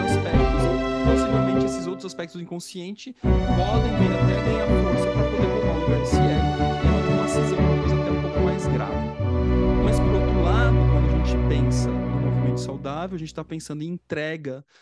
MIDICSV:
0, 0, Header, 1, 12, 480
1, 0, Start_track
1, 0, Tempo, 482703
1, 337, Time_signature, 6, 3, 24, 8
1, 7541, Tempo, 525394
1, 8501, Tempo, 561272
1, 13377, End_track
2, 0, Start_track
2, 0, Title_t, "Trumpet section"
2, 0, Program_c, 0, 61
2, 0, Note_on_c, 0, 79, 88
2, 170, Note_off_c, 0, 79, 0
2, 339, Note_on_c, 0, 76, 82
2, 1753, Note_off_c, 0, 76, 0
2, 13377, End_track
3, 0, Start_track
3, 0, Title_t, "Violin section"
3, 0, Program_c, 1, 48
3, 0, Note_on_c, 1, 79, 76
3, 331, Note_off_c, 1, 79, 0
3, 360, Note_on_c, 1, 76, 78
3, 1764, Note_off_c, 1, 76, 0
3, 3228, Note_on_c, 1, 78, 66
3, 3905, Note_off_c, 1, 78, 0
3, 3952, Note_on_c, 1, 76, 65
3, 4656, Note_off_c, 1, 76, 0
3, 4658, Note_on_c, 1, 74, 71
3, 5346, Note_off_c, 1, 74, 0
3, 5357, Note_on_c, 1, 71, 69
3, 6076, Note_off_c, 1, 71, 0
3, 6084, Note_on_c, 1, 78, 76
3, 6789, Note_off_c, 1, 78, 0
3, 6807, Note_on_c, 1, 76, 71
3, 7542, Note_off_c, 1, 76, 0
3, 7544, Note_on_c, 1, 74, 65
3, 8240, Note_off_c, 1, 74, 0
3, 8251, Note_on_c, 1, 69, 50
3, 8973, Note_on_c, 1, 74, 47
3, 8978, Note_off_c, 1, 69, 0
3, 11744, Note_off_c, 1, 74, 0
3, 13377, End_track
4, 0, Start_track
4, 0, Title_t, "String section"
4, 0, Program_c, 2, 48
4, 0, Note_on_c, 2, 62, 68
4, 0, Note_on_c, 2, 67, 74
4, 0, Note_on_c, 2, 70, 70
4, 0, Note_on_c, 2, 74, 70
4, 301, Note_off_c, 2, 74, 0
4, 302, Note_off_c, 2, 62, 0
4, 334, Note_on_c, 2, 76, 68
4, 340, Note_on_c, 2, 60, 67
4, 341, Note_on_c, 2, 72, 70
4, 343, Note_off_c, 2, 70, 0
4, 1780, Note_off_c, 2, 76, 0
4, 1783, Note_off_c, 2, 60, 0
4, 1783, Note_off_c, 2, 72, 0
4, 1784, Note_off_c, 2, 67, 0
4, 13377, End_track
5, 0, Start_track
5, 0, Title_t, "Violin section"
5, 0, Program_c, 3, 48
5, 109, Note_on_c, 3, 67, 45
5, 112, Note_on_c, 3, 70, 46
5, 189, Note_off_c, 3, 67, 0
5, 192, Note_off_c, 3, 70, 0
5, 339, Note_on_c, 3, 67, 71
5, 342, Note_on_c, 3, 72, 61
5, 559, Note_off_c, 3, 67, 0
5, 560, Note_off_c, 3, 72, 0
5, 572, Note_on_c, 3, 66, 39
5, 578, Note_on_c, 3, 71, 45
5, 652, Note_off_c, 3, 66, 0
5, 657, Note_off_c, 3, 71, 0
5, 1064, Note_on_c, 3, 67, 47
5, 1064, Note_on_c, 3, 72, 54
5, 1283, Note_off_c, 3, 67, 0
5, 1283, Note_off_c, 3, 72, 0
5, 1291, Note_on_c, 3, 71, 31
5, 1294, Note_on_c, 3, 66, 33
5, 1371, Note_off_c, 3, 71, 0
5, 1373, Note_off_c, 3, 66, 0
5, 1535, Note_on_c, 3, 72, 42
5, 1540, Note_on_c, 3, 67, 42
5, 1615, Note_off_c, 3, 72, 0
5, 1620, Note_off_c, 3, 67, 0
5, 3242, Note_on_c, 3, 74, 49
5, 3250, Note_on_c, 3, 71, 48
5, 6039, Note_off_c, 3, 74, 0
5, 6043, Note_off_c, 3, 71, 0
5, 6083, Note_on_c, 3, 66, 51
5, 6084, Note_on_c, 3, 69, 49
5, 8745, Note_off_c, 3, 69, 0
5, 8779, Note_off_c, 3, 66, 0
5, 8983, Note_on_c, 3, 71, 41
5, 8984, Note_on_c, 3, 66, 38
5, 11754, Note_off_c, 3, 71, 0
5, 11755, Note_off_c, 3, 66, 0
5, 13377, End_track
6, 0, Start_track
6, 0, Title_t, "French horn section"
6, 0, Program_c, 4, 60
6, 0, Note_on_c, 4, 58, 59
6, 0, Note_on_c, 4, 67, 62
6, 173, Note_off_c, 4, 58, 0
6, 173, Note_off_c, 4, 67, 0
6, 342, Note_on_c, 4, 60, 56
6, 343, Note_on_c, 4, 67, 61
6, 1744, Note_off_c, 4, 60, 0
6, 1744, Note_off_c, 4, 67, 0
6, 13377, End_track
7, 0, Start_track
7, 0, Title_t, "Viola section"
7, 0, Program_c, 5, 48
7, 102, Note_on_c, 5, 62, 56
7, 106, Note_on_c, 5, 67, 51
7, 181, Note_off_c, 5, 62, 0
7, 185, Note_off_c, 5, 67, 0
7, 338, Note_on_c, 5, 60, 61
7, 343, Note_on_c, 5, 67, 53
7, 558, Note_off_c, 5, 60, 0
7, 561, Note_off_c, 5, 67, 0
7, 582, Note_on_c, 5, 67, 41
7, 587, Note_on_c, 5, 60, 42
7, 662, Note_off_c, 5, 67, 0
7, 667, Note_off_c, 5, 60, 0
7, 1056, Note_on_c, 5, 67, 48
7, 1057, Note_on_c, 5, 60, 50
7, 1279, Note_off_c, 5, 60, 0
7, 1279, Note_off_c, 5, 67, 0
7, 1303, Note_on_c, 5, 60, 40
7, 1303, Note_on_c, 5, 67, 38
7, 1382, Note_off_c, 5, 60, 0
7, 1382, Note_off_c, 5, 67, 0
7, 1535, Note_on_c, 5, 60, 42
7, 1542, Note_on_c, 5, 67, 41
7, 1615, Note_off_c, 5, 60, 0
7, 1622, Note_off_c, 5, 67, 0
7, 3236, Note_on_c, 5, 54, 48
7, 3241, Note_on_c, 5, 62, 40
7, 3459, Note_off_c, 5, 54, 0
7, 3480, Note_on_c, 5, 54, 31
7, 3560, Note_off_c, 5, 54, 0
7, 3717, Note_on_c, 5, 50, 34
7, 3796, Note_off_c, 5, 50, 0
7, 3959, Note_on_c, 5, 54, 46
7, 4174, Note_off_c, 5, 54, 0
7, 4195, Note_on_c, 5, 54, 38
7, 4275, Note_off_c, 5, 54, 0
7, 4428, Note_on_c, 5, 50, 38
7, 4507, Note_off_c, 5, 50, 0
7, 4658, Note_on_c, 5, 54, 42
7, 4875, Note_off_c, 5, 54, 0
7, 4905, Note_on_c, 5, 54, 33
7, 4985, Note_off_c, 5, 54, 0
7, 5127, Note_on_c, 5, 50, 33
7, 5207, Note_off_c, 5, 50, 0
7, 5359, Note_on_c, 5, 54, 50
7, 5579, Note_off_c, 5, 54, 0
7, 5595, Note_on_c, 5, 54, 42
7, 5675, Note_off_c, 5, 54, 0
7, 5833, Note_on_c, 5, 50, 44
7, 5913, Note_off_c, 5, 50, 0
7, 6038, Note_off_c, 5, 62, 0
7, 6077, Note_on_c, 5, 62, 44
7, 6078, Note_on_c, 5, 54, 41
7, 6302, Note_off_c, 5, 54, 0
7, 6323, Note_on_c, 5, 54, 37
7, 6402, Note_off_c, 5, 54, 0
7, 6566, Note_on_c, 5, 50, 35
7, 6646, Note_off_c, 5, 50, 0
7, 6802, Note_on_c, 5, 54, 48
7, 7027, Note_off_c, 5, 54, 0
7, 7044, Note_on_c, 5, 54, 39
7, 7124, Note_off_c, 5, 54, 0
7, 7296, Note_on_c, 5, 50, 37
7, 7375, Note_off_c, 5, 50, 0
7, 7538, Note_on_c, 5, 54, 42
7, 7756, Note_off_c, 5, 54, 0
7, 7778, Note_on_c, 5, 54, 27
7, 7851, Note_off_c, 5, 54, 0
7, 8002, Note_on_c, 5, 50, 30
7, 8075, Note_off_c, 5, 50, 0
7, 8242, Note_on_c, 5, 54, 43
7, 8477, Note_off_c, 5, 54, 0
7, 8494, Note_on_c, 5, 54, 27
7, 8563, Note_off_c, 5, 54, 0
7, 8736, Note_on_c, 5, 50, 34
7, 8742, Note_off_c, 5, 62, 0
7, 8804, Note_off_c, 5, 50, 0
7, 8969, Note_on_c, 5, 54, 30
7, 8973, Note_on_c, 5, 62, 32
7, 11740, Note_off_c, 5, 54, 0
7, 11744, Note_off_c, 5, 62, 0
7, 13377, End_track
8, 0, Start_track
8, 0, Title_t, "Cello section"
8, 0, Program_c, 6, 48
8, 104, Note_on_c, 6, 43, 43
8, 184, Note_off_c, 6, 43, 0
8, 337, Note_on_c, 6, 48, 71
8, 417, Note_off_c, 6, 48, 0
8, 572, Note_on_c, 6, 48, 46
8, 652, Note_off_c, 6, 48, 0
8, 1053, Note_on_c, 6, 48, 54
8, 1133, Note_off_c, 6, 48, 0
8, 1302, Note_on_c, 6, 48, 39
8, 1382, Note_off_c, 6, 48, 0
8, 1543, Note_on_c, 6, 48, 36
8, 1623, Note_off_c, 6, 48, 0
8, 3239, Note_on_c, 6, 47, 53
8, 3319, Note_off_c, 6, 47, 0
8, 3479, Note_on_c, 6, 47, 38
8, 3559, Note_off_c, 6, 47, 0
8, 3713, Note_on_c, 6, 47, 41
8, 3792, Note_off_c, 6, 47, 0
8, 3944, Note_on_c, 6, 47, 47
8, 4024, Note_off_c, 6, 47, 0
8, 4178, Note_on_c, 6, 47, 36
8, 4258, Note_off_c, 6, 47, 0
8, 4417, Note_on_c, 6, 47, 33
8, 4496, Note_off_c, 6, 47, 0
8, 4653, Note_on_c, 6, 47, 57
8, 4733, Note_off_c, 6, 47, 0
8, 4894, Note_on_c, 6, 47, 43
8, 4974, Note_off_c, 6, 47, 0
8, 5128, Note_on_c, 6, 47, 43
8, 5207, Note_off_c, 6, 47, 0
8, 5358, Note_on_c, 6, 47, 50
8, 5437, Note_off_c, 6, 47, 0
8, 5599, Note_on_c, 6, 47, 39
8, 5679, Note_off_c, 6, 47, 0
8, 5836, Note_on_c, 6, 47, 38
8, 5916, Note_off_c, 6, 47, 0
8, 6075, Note_on_c, 6, 50, 62
8, 6154, Note_off_c, 6, 50, 0
8, 6311, Note_on_c, 6, 50, 43
8, 6391, Note_off_c, 6, 50, 0
8, 6555, Note_on_c, 6, 50, 42
8, 6634, Note_off_c, 6, 50, 0
8, 6786, Note_on_c, 6, 50, 55
8, 6866, Note_off_c, 6, 50, 0
8, 7032, Note_on_c, 6, 50, 38
8, 7112, Note_off_c, 6, 50, 0
8, 7281, Note_on_c, 6, 50, 39
8, 7361, Note_off_c, 6, 50, 0
8, 7536, Note_on_c, 6, 50, 55
8, 7609, Note_off_c, 6, 50, 0
8, 7770, Note_on_c, 6, 50, 38
8, 7844, Note_off_c, 6, 50, 0
8, 8007, Note_on_c, 6, 50, 35
8, 8080, Note_off_c, 6, 50, 0
8, 8247, Note_on_c, 6, 50, 40
8, 8320, Note_off_c, 6, 50, 0
8, 8502, Note_on_c, 6, 50, 29
8, 8570, Note_off_c, 6, 50, 0
8, 8739, Note_on_c, 6, 50, 26
8, 8807, Note_off_c, 6, 50, 0
8, 8973, Note_on_c, 6, 47, 42
8, 11744, Note_off_c, 6, 47, 0
8, 13377, End_track
9, 0, Start_track
9, 0, Title_t, "Double bass section"
9, 0, Program_c, 7, 48
9, 94, Note_on_c, 7, 31, 47
9, 174, Note_off_c, 7, 31, 0
9, 337, Note_on_c, 7, 36, 59
9, 416, Note_off_c, 7, 36, 0
9, 571, Note_on_c, 7, 36, 43
9, 651, Note_off_c, 7, 36, 0
9, 1045, Note_on_c, 7, 36, 60
9, 1124, Note_off_c, 7, 36, 0
9, 1298, Note_on_c, 7, 36, 40
9, 1378, Note_off_c, 7, 36, 0
9, 1541, Note_on_c, 7, 36, 34
9, 1621, Note_off_c, 7, 36, 0
9, 3234, Note_on_c, 7, 35, 51
9, 3314, Note_off_c, 7, 35, 0
9, 3473, Note_on_c, 7, 35, 37
9, 3553, Note_off_c, 7, 35, 0
9, 3711, Note_on_c, 7, 35, 39
9, 3791, Note_off_c, 7, 35, 0
9, 3955, Note_on_c, 7, 35, 57
9, 4035, Note_off_c, 7, 35, 0
9, 4185, Note_on_c, 7, 35, 38
9, 4265, Note_off_c, 7, 35, 0
9, 4422, Note_on_c, 7, 35, 37
9, 4502, Note_off_c, 7, 35, 0
9, 4648, Note_on_c, 7, 35, 52
9, 4728, Note_off_c, 7, 35, 0
9, 4891, Note_on_c, 7, 35, 39
9, 4970, Note_off_c, 7, 35, 0
9, 5127, Note_on_c, 7, 35, 40
9, 5207, Note_off_c, 7, 35, 0
9, 5359, Note_on_c, 7, 35, 57
9, 5439, Note_off_c, 7, 35, 0
9, 5609, Note_on_c, 7, 35, 43
9, 5688, Note_off_c, 7, 35, 0
9, 5840, Note_on_c, 7, 35, 36
9, 5919, Note_off_c, 7, 35, 0
9, 6081, Note_on_c, 7, 38, 53
9, 6161, Note_off_c, 7, 38, 0
9, 6324, Note_on_c, 7, 38, 41
9, 6404, Note_off_c, 7, 38, 0
9, 6567, Note_on_c, 7, 38, 41
9, 6647, Note_off_c, 7, 38, 0
9, 6801, Note_on_c, 7, 38, 59
9, 6881, Note_off_c, 7, 38, 0
9, 7045, Note_on_c, 7, 38, 40
9, 7124, Note_off_c, 7, 38, 0
9, 7292, Note_on_c, 7, 38, 34
9, 7371, Note_off_c, 7, 38, 0
9, 7545, Note_on_c, 7, 38, 52
9, 7618, Note_off_c, 7, 38, 0
9, 7778, Note_on_c, 7, 38, 34
9, 7851, Note_off_c, 7, 38, 0
9, 8015, Note_on_c, 7, 38, 34
9, 8088, Note_off_c, 7, 38, 0
9, 8257, Note_on_c, 7, 38, 44
9, 8330, Note_off_c, 7, 38, 0
9, 8511, Note_on_c, 7, 38, 31
9, 8580, Note_off_c, 7, 38, 0
9, 8745, Note_on_c, 7, 38, 27
9, 8814, Note_off_c, 7, 38, 0
9, 8984, Note_on_c, 7, 35, 36
9, 11754, Note_off_c, 7, 35, 0
9, 13377, End_track
10, 0, Start_track
10, 0, Title_t, "Impact"
10, 0, Program_c, 8, 103
10, 3238, Note_on_c, 8, 60, 48
10, 4654, Note_off_c, 8, 60, 0
10, 13377, End_track
11, 0, Start_track
11, 0, Title_t, "Sub drop"
11, 0, Program_c, 10, 103
11, 8978, Note_on_c, 10, 60, 34
11, 10414, Note_off_c, 10, 60, 0
11, 13377, End_track
12, 0, Start_track
12, 0, Title_t, "Taiko and cinematic ensemble drums"
12, 329, Note_on_c, 9, 41, 82
12, 429, Note_off_c, 9, 41, 0
12, 13377, End_track
0, 0, End_of_file